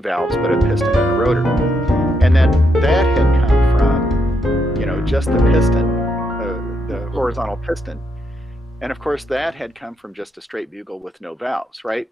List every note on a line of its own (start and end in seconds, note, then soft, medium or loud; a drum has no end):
0.18 0.30 G#4 medium
0.30 0.60 A#2 medium
0.30 0.91 C#4 medium
0.30 0.91 F4 medium
0.30 0.60 A#4 medium
0.49 0.60 C#3 medium
0.49 0.60 F3 medium
0.49 0.61 G#3 medium
0.49 0.61 C4 medium
0.61 0.92 G#2 medium
0.81 0.92 C#5 medium
0.93 1.24 G2 medium
0.93 1.54 F4 medium
0.93 1.44 B4 medium
0.93 1.42 D5 loud
1.26 1.56 B2 medium
1.44 1.56 D#3 medium
1.44 1.56 F3 medium
1.44 1.56 A#3 medium
1.44 1.57 D4 medium
1.44 1.50 B4 medium
1.57 1.88 C3 medium
1.57 1.89 D4 medium
1.57 2.19 D#4 medium
1.57 2.18 A#4 medium
1.88 2.07 G2 medium
1.88 2.07 D#3 medium
1.88 2.07 F3 medium
1.88 2.07 A#3 medium
1.88 2.07 D4 medium
2.08 muted upright bass stroke soft
2.21 2.31 F2 medium
2.31 2.42 D#2 medium
2.40 2.52 C2 medium
2.40 2.51 D#3 medium
2.40 2.52 F#3 medium
2.40 2.52 A3 medium
2.40 2.52 C4 medium
2.53 2.84 D#2 loud
2.75 2.85 A4 medium
2.84 3.15 C#2 medium
2.88 3.46 C#4 medium
2.88 3.47 F4 medium
2.88 3.34 A#4 loud
3.16 3.47 C2 loud
3.16 3.34 C#3 medium
3.16 3.34 F3 medium
3.16 3.34 G#3 medium
3.16 3.35 C4 medium
3.48 3.78 A#1 medium
3.48 5.05 C#4 medium
3.48 5.05 F4 medium
3.48 5.04 G#4 medium
3.79 3.98 G#1 medium
3.79 4.28 C#3 medium
3.79 4.28 F3 medium
3.79 4.28 G#3 medium
3.79 4.28 A#3 medium
3.99 muted upright bass stroke soft
4.11 4.42 F1 medium
4.43 4.74 F#1 medium
4.43 4.91 C#3 medium
4.43 4.92 F3 medium
4.43 4.92 G#3 medium
4.43 4.92 C5 medium
4.76 5.07 G#1 medium
5.07 5.38 C#2 medium
5.26 5.38 C#3 medium
5.26 5.36 F3 medium
5.26 5.38 G#3 medium
5.26 5.39 C4 medium
5.33 9.42 A#2 medium
5.33 9.44 F3 medium
5.39 9.41 A#1 medium
5.39 9.46 G#3 medium
5.39 5.79 A#4 medium
5.46 9.48 C#4 medium
5.72 9.41 F4 soft
5.80 9.45 A#4 soft
5.88 9.49 C#5 soft
5.98 9.54 F5 soft
6.07 9.59 A#5 soft
6.18 9.64 C#6 soft
6.30 9.70 F6 soft